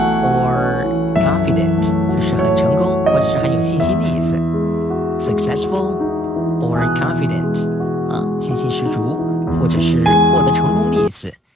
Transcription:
0.00 1.12 B1 soft
0.00 0.84 E3 soft
0.00 1.78 A3 soft
0.00 0.13 F#4 soft
0.00 3.83 F#5 medium
0.00 3.83 G#5 medium
0.25 0.73 F#4 soft
0.55 1.03 C#4 soft
0.84 1.34 E3 soft
1.16 1.66 F#2 soft
1.16 2.41 E5 medium
1.47 1.97 E3 soft
1.78 2.28 A3 soft
2.09 2.61 F#4 soft
2.39 2.94 A3 soft
2.39 3.08 C#5 medium
2.73 3.29 F#4 soft
3.06 3.65 C#4 soft
3.06 3.79 D#5 medium
3.42 3.79 E3 soft
3.80 6.66 E2 soft
3.80 6.71 E5 medium
4.17 4.76 E3 soft
4.54 5.12 G#3 soft
4.90 5.48 F#4 soft
5.26 5.84 G#3 soft
5.64 6.20 F#4 soft
6.00 6.57 D#4 soft
6.36 6.93 E3 soft
6.72 7.29 B2 soft
6.72 9.46 E5 soft
6.72 9.48 G#5 soft
6.79 9.49 D#6 soft
6.79 9.50 F#6 soft
7.08 7.65 E3 soft
7.44 8.00 G#3 soft
7.80 8.36 F#4 soft
8.16 8.71 G#3 soft
8.51 9.06 F#4 soft
8.85 9.37 D#4 soft
9.18 9.49 E3 soft
9.47 11.08 E2 medium
9.77 10.25 E3 soft
10.06 10.55 G#3 soft
10.06 11.08 G#5 medium
10.36 10.85 G#4 soft
10.66 11.08 G#3 soft
10.96 11.08 G#4 soft

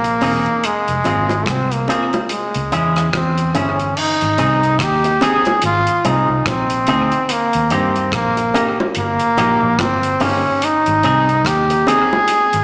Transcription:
0.00 0.19 A#1 medium
0.00 0.67 A#3 loud
0.04 closed hi-hat medium
0.21 0.45 E1 medium
0.21 0.44 C4 medium
0.21 0.45 D#4 medium
0.21 0.45 G#4 medium
0.21 open hi-hat soft
0.21 low bongo medium
0.46 closed hi-hat soft
0.64 1.51 G#3 loud
0.64 closed hi-hat loud
0.88 1.04 F1 medium
0.88 closed hi-hat soft
1.04 1.45 G#1 medium
1.04 1.28 C4 medium
1.04 1.28 F4 medium
1.04 1.28 G#4 medium
1.04 closed hi-hat medium
1.04 high bongo medium
1.29 closed hi-hat soft
1.29 high bongo medium
1.46 1.86 C2 medium
1.46 1.75 C4 medium
1.46 kick loud
1.46 cross-stick loud
1.46 closed hi-hat medium
1.72 2.07 A#3 medium
1.72 closed hi-hat soft
1.88 2.11 C4 medium
1.88 2.11 F4 medium
1.88 2.12 G#4 medium
1.88 closed hi-hat medium
1.88 low bongo medium
2.13 closed hi-hat soft
2.13 high bongo medium
2.29 3.10 G#3 medium
2.29 closed hi-hat medium
2.54 2.71 C#2 medium
2.54 closed hi-hat medium
2.72 3.11 E2 medium
2.72 2.94 C#4 medium
2.72 2.95 E4 medium
2.72 2.95 G#4 loud
2.72 closed hi-hat medium
2.96 3.09 C#4 soft
2.96 3.09 E4 medium
2.96 3.08 G#4 medium
2.96 cross-stick medium
2.96 closed hi-hat soft
3.13 3.53 E2 medium
3.13 3.53 C4 medium
3.13 kick loud
3.13 cross-stick loud
3.13 closed hi-hat medium
3.13 high bongo medium
3.38 closed hi-hat medium
3.54 3.94 G1 medium
3.54 3.77 C#4 medium
3.54 4.01 C#4 medium
3.54 3.78 E4 medium
3.54 3.78 G#4 medium
3.54 closed hi-hat medium
3.54 low bongo medium
3.79 closed hi-hat soft
3.97 4.84 D#4 loud
3.97 crash loud
4.21 4.38 G#1 medium
4.21 closed hi-hat medium
4.38 4.78 C2 loud
4.38 4.61 C4 medium
4.38 4.61 D#4 loud
4.38 4.61 G#4 medium
4.38 closed hi-hat medium
4.63 closed hi-hat soft
4.79 5.19 D#2 medium
4.79 5.25 G4 loud
4.79 kick loud
4.79 cross-stick loud
4.79 closed hi-hat loud
5.04 muted clean electric guitar stroke medium
5.04 closed hi-hat medium
5.21 5.44 C4 medium
5.21 5.44 D#4 medium
5.21 5.45 G#4 loud
5.21 5.64 G#4 medium
5.21 closed hi-hat medium
5.21 low bongo medium
5.45 closed hi-hat soft
5.45 high bongo medium
5.62 5.86 G#1 loud
5.62 closed hi-hat medium
5.66 6.09 F4 loud
5.87 closed hi-hat medium
6.05 6.28 C2 medium
6.05 6.27 C4 medium
6.05 6.28 D#4 medium
6.05 6.50 D#4 medium
6.05 6.28 G#4 medium
6.05 closed hi-hat medium
6.05 high bongo medium
6.30 6.45 C2 medium
6.46 6.85 A#1 medium
6.46 7.33 C4 loud
6.46 kick loud
6.46 cross-stick loud
6.46 closed hi-hat medium
6.46 high bongo medium
6.70 closed hi-hat medium
6.87 7.11 D2 medium
6.87 7.10 C4 medium
6.87 7.11 D#4 medium
6.87 7.11 G#4 loud
6.87 closed hi-hat medium
6.87 low bongo medium
7.12 closed hi-hat soft
7.29 7.72 A#3 loud
7.29 closed hi-hat loud
7.53 7.70 D#2 medium
7.53 closed hi-hat medium
7.70 8.11 G2 medium
7.70 7.94 A#3 loud
7.70 8.11 C4 medium
7.70 7.94 D#4 loud
7.70 7.94 G4 loud
7.70 closed hi-hat medium
7.96 closed hi-hat soft
8.12 8.52 A#1 medium
8.12 8.69 A#3 loud
8.12 kick loud
8.12 cross-stick loud
8.12 closed hi-hat loud
8.37 muted clean electric guitar stroke medium
8.37 closed hi-hat medium
8.54 8.77 A#3 medium
8.54 8.77 D#4 medium
8.54 8.77 G4 loud
8.54 closed hi-hat medium
8.54 low bongo medium
8.80 high bongo medium
8.95 9.19 G1 medium
8.95 9.83 A#3 loud
8.95 closed hi-hat medium
9.19 closed hi-hat medium
9.37 9.61 A#1 medium
9.37 9.60 A#3 medium
9.37 9.60 D#4 loud
9.37 9.61 G4 loud
9.37 closed hi-hat medium
9.37 high bongo medium
9.62 9.78 A#1 medium
9.62 muted clean electric guitar stroke soft
9.79 10.18 G1 loud
9.79 10.24 C4 loud
9.79 kick loud
9.79 cross-stick loud
9.79 closed hi-hat medium
9.79 high bongo medium
10.03 closed hi-hat medium
10.20 10.44 G1 loud
10.20 10.43 A#3 medium
10.20 10.66 C#4 medium
10.20 10.43 D#4 medium
10.20 10.44 G4 medium
10.20 open hi-hat medium
10.20 low bongo medium
10.62 11.48 D#4 loud
10.62 closed hi-hat loud
10.86 11.03 G#1 loud
10.86 closed hi-hat medium
11.03 11.43 C2 medium
11.03 11.27 C4 medium
11.03 11.27 D#4 medium
11.03 11.27 G#4 loud
11.03 closed hi-hat medium
11.29 closed hi-hat soft
11.45 11.84 D#2 medium
11.45 11.90 G4 loud
11.45 kick loud
11.45 cross-stick loud
11.45 closed hi-hat medium
11.70 muted clean electric guitar stroke medium
11.70 closed hi-hat medium
11.87 12.10 C4 medium
11.87 12.10 D#4 medium
11.87 12.10 G#4 loud
11.87 12.64 G#4 loud
11.87 closed hi-hat medium
11.87 low bongo medium
12.13 high bongo medium
12.28 closed hi-hat medium
12.53 12.64 G#1 medium
12.53 closed hi-hat medium

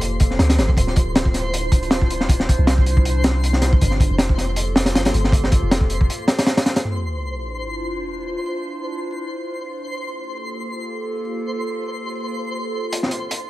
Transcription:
0.00 0.39 F1 loud
0.00 0.74 A#3 medium
0.00 0.73 F4 medium
0.00 0.74 G4 medium
0.00 0.74 A4 medium
0.00 6.84 C5 medium
0.00 6.84 C6 medium
0.00 closed hi-hat medium
0.20 kick medium
0.20 closed hi-hat medium
0.31 snare soft
0.39 0.60 D2 medium
0.39 snare loud
0.39 closed hi-hat medium
0.49 snare loud
0.49 closed hi-hat medium
0.58 0.76 G1 medium
0.58 snare loud
0.58 closed hi-hat medium
0.69 kick medium
0.77 2.57 D1 loud
0.77 3.78 D4 medium
0.77 3.78 E4 medium
0.77 3.78 F4 medium
0.77 3.78 C5 medium
0.77 kick loud
0.77 closed hi-hat medium
0.87 snare soft
0.96 kick loud
0.96 closed hi-hat medium
1.16 snare loud
1.16 closed hi-hat medium
1.25 kick loud
1.34 snare medium
1.34 closed hi-hat medium
1.54 closed hi-hat medium
1.72 kick loud
1.72 closed hi-hat medium
1.83 closed hi-hat soft
1.91 snare loud
1.91 closed hi-hat medium
2.01 kick loud
2.10 closed hi-hat medium
2.21 snare medium
2.29 kick loud
2.29 closed hi-hat medium
2.40 snare medium
2.49 kick medium
2.49 closed hi-hat medium
2.59 3.80 C2 loud
2.67 snare loud
2.67 closed hi-hat medium
2.78 kick medium
2.86 closed hi-hat medium
2.97 kick loud
3.05 closed hi-hat medium
3.24 snare loud
3.24 closed hi-hat medium
3.44 closed hi-hat medium
3.53 snare medium
3.62 snare medium
3.62 closed hi-hat medium
3.73 kick loud
3.81 4.09 G1 loud
3.81 6.82 A#3 medium
3.81 6.82 F4 medium
3.81 6.82 G4 medium
3.81 6.82 A4 medium
3.81 kick loud
3.81 closed hi-hat medium
3.91 snare soft
4.00 kick loud
4.00 closed hi-hat medium
4.10 4.96 F1 loud
4.18 snare loud
4.18 closed hi-hat medium
4.29 kick medium
4.38 snare soft
4.38 closed hi-hat medium
4.56 closed hi-hat medium
4.76 snare loud
4.76 closed hi-hat medium
4.86 snare medium
4.86 closed hi-hat medium
4.95 5.12 G1 loud
4.95 snare medium
4.95 closed hi-hat medium
5.05 snare loud
5.05 closed hi-hat medium
5.14 5.61 G1 medium
5.14 closed hi-hat medium
5.24 snare medium
5.32 kick loud
5.32 closed hi-hat medium
5.44 snare medium
5.52 kick loud
5.52 closed hi-hat medium
5.62 6.09 F1 loud
5.71 snare loud
5.71 closed hi-hat medium
5.81 kick loud
5.90 closed hi-hat medium
6.01 kick medium
6.10 closed hi-hat medium
6.28 snare loud
6.28 closed hi-hat medium
6.39 snare loud
6.39 closed hi-hat medium
6.46 snare loud
6.46 closed hi-hat medium
6.57 snare loud
6.57 closed hi-hat medium
6.66 snare loud
6.66 closed hi-hat medium
6.76 snare loud
6.76 closed hi-hat medium
6.85 9.86 D4 medium
6.85 9.86 E4 medium
6.85 9.86 F4 medium
6.85 9.86 C5 medium
6.85 13.50 C5 medium
6.85 13.50 C6 medium
6.85 sub drop medium
9.88 12.89 A#3 medium
9.88 13.50 F4 medium
9.88 12.89 G4 medium
9.88 12.89 A4 medium
12.92 13.50 D4 medium
12.92 13.50 E4 medium
12.92 13.50 C5 medium
12.92 closed hi-hat medium
13.03 snare soft
13.11 closed hi-hat medium
13.31 closed hi-hat medium

